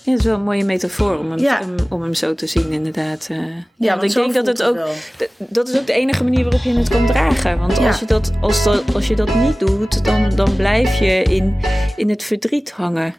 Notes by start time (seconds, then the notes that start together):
0.05 closed hi-hat
0.20 kick, closed hi-hat
0.60 closed hi-hat
0.84 closed hi-hat
0.99 kick, cross-stick, closed hi-hat
1.39 closed hi-hat
1.62 closed hi-hat
1.79 kick, closed hi-hat
2.18 closed hi-hat
2.41 closed hi-hat
2.56 kick, cross-stick, closed hi-hat
2.97 open hi-hat
3.21 closed hi-hat
5.74 snare
6.13 mid tom
6.36 floor tom
6.52 kick, crash
6.77 E1
6.91 G#1 G#4 B4 E5, closed hi-hat, high bongo
7.16 closed hi-hat
7.30 E1, kick, snare, closed hi-hat, high bongo
7.56 G#1
7.69 F#1 G#4 B4 E5, closed hi-hat, high bongo, low bongo
7.94 muted clean electric guitar stroke, closed hi-hat
8.10 E1, kick, closed hi-hat
8.49 F#1 G#4 B4 E5, closed hi-hat
8.73 snare, closed hi-hat
8.88 G#1, kick, snare, closed hi-hat, high bongo
9.27 E1 G#4 B4 E5, open hi-hat, high bongo, low bongo
9.51 muted clean electric guitar stroke, closed hi-hat
9.67 kick, closed hi-hat
9.92 F#1
10.06 A1 A4 C#5 F#5, closed hi-hat
10.31 closed hi-hat
10.47 F#1, kick, snare, closed hi-hat
10.71 A1
10.85 G#1 A4 C#5 F#5, closed hi-hat
11.09 muted clean electric guitar stroke, closed hi-hat
11.26 F#1, kick, closed hi-hat
11.64 G#1 A4 C#5 F#5, closed hi-hat
11.88 closed hi-hat